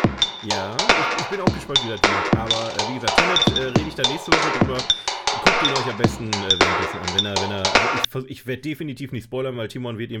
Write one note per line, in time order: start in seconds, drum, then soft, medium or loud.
0.04 kick loud
0.22 closed hi-hat soft
0.22 claves medium
0.50 closed hi-hat medium
0.79 closed hi-hat medium
0.90 clap loud
0.90 claves medium
1.18 closed hi-hat medium
1.47 kick loud
1.47 closed hi-hat medium
1.76 closed hi-hat medium
1.76 claves medium
2.04 clap loud
2.04 closed hi-hat medium
2.33 kick loud
2.50 closed hi-hat soft
2.50 claves medium
2.53 closed hi-hat soft
2.56 closed hi-hat soft
2.59 closed hi-hat soft
2.61 closed hi-hat soft
2.66 closed hi-hat soft
2.70 closed hi-hat soft
2.75 closed hi-hat soft
2.79 closed hi-hat medium
3.08 closed hi-hat medium
3.18 clap loud
3.36 claves medium
3.42 claves medium
3.47 kick loud
3.47 closed hi-hat medium
3.47 claves medium
3.56 claves soft
3.76 kick loud
3.76 closed hi-hat soft
4.04 closed hi-hat medium
4.04 claves medium
4.33 clap loud
4.33 closed hi-hat soft
4.39 closed hi-hat medium
4.42 closed hi-hat medium
4.61 kick loud
4.79 closed hi-hat medium
4.90 claves medium
5.08 closed hi-hat medium
5.27 closed hi-hat medium
5.47 clap loud
5.65 claves medium
5.76 closed hi-hat medium
6.04 kick loud
6.04 closed hi-hat medium
6.33 closed hi-hat medium
6.50 claves medium
6.61 clap loud
6.61 closed hi-hat medium
7.08 closed hi-hat medium
7.18 claves medium
7.36 closed hi-hat medium
7.65 closed hi-hat medium
7.76 clap loud